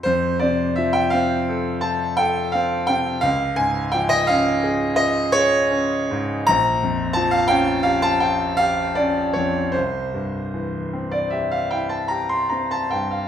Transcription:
\new Staff \with { instrumentName = "Grand piano" } { \time 9/8 \key c \mixolydian \tempo 4. = 55 << { c''8 d''8 e''16 g''16 f''4 a''8 g''8 f''8 g''8 | f''8 aes''8 g''16 ees''16 f''4 ees''8 des''4. | bes''4 a''16 f''16 g''8 f''16 a''16 g''8 f''8 d''8 des''8 | c''4.~ c''16 d''16 e''16 f''16 g''16 a''16 bes''16 c'''16 bes''16 a''16 g''16 f''16 | } \\ { f,8 c8 f8 c'8 a'8 f'8 a'8 c'8 c8 | des,8 aes,8 f8 des'8 aes'8 f'8 aes'8 des'8 aes,8 | bes,,8 f,8 f8 des'8 g'8 f'8 g'8 des'8 f,8 | c,8 g,8 e8 c'8 g'8 e'8 g'8 c'8 g,8 | } >> }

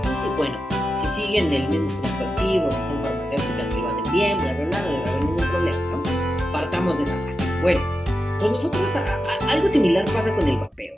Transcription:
<<
  \new Staff \with { instrumentName = "Mandolin" } { \time 4/4 \key g \major \tempo 4 = 90 c''4 b'8 c''4 r4 e''8~ | e''4 b'4 a'8 a'4 r8 | c''4 b'8 c''4 r4 d''8~ | d''4 b'4 a'8 a'4 r8 | }
  \new Staff \with { instrumentName = "Steel-string acoustic guitar" } { \time 4/4 \key g \major <c g c' e' g'>8 <c' e' g'>8 <c g c' e' g'>4 <g c' e' g'>8 <c' e' g'>8 <g c' e' g'>8 <b e' a'>8 | <a, e b e' a'>8 <b e' a'>8 <a, e b e' a'>4 <e b e' a'>8 <b e' a'>8 <a, e b e' a'>8 <b e' a'>8 | <f c' f' a'>8 <c' f' a'>8 <f c' f' a'>4 <f c' f' a'>8 <c' f' a'>8 <f c' f' a'>8 <c' f' a'>8 | <g b d' a'>8 <b d' a'>8 <g b d' a'>4 <g b d' a'>8 <b d' a'>8 <g b d' a'>8 <b d' a'>8 | }
  \new Staff \with { instrumentName = "Fingered electric bass" } { \clef bass \time 4/4 \key g \major c,4 c,4 e,8 g,8 b,,8 a,,8 | a,,4 a,,4 d,8 e,8 a,,8 fis,,8 | f,,4 f,,4 a,,8 c,8 f,,8 f,,8 | g,,4 g,,4 c,8 d,8 g,,8 g,,8 | }
  \new DrumStaff \with { instrumentName = "Drums" } \drummode { \time 4/4 <hh bd>8 hh8 <hh sn>8 <hh bd>16 sn16 hh8 hh16 sn16 <hh sn>8 <hh bd>8 | hh8 hh8 <hh sn>8 <hh bd>8 hh8 hh8 <hh sn>8 sn16 tomfh16 | <hh bd>8 hh8 <hh sn>8 <hh bd>16 sn16 hh8 hh8 <hh sn>8 <hh bd>8 | <hh bd>8 hh8 <hh sn>8 <hh bd>16 sn16 hh8 hh8 <hh sn>8 <hh bd>8 | }
>>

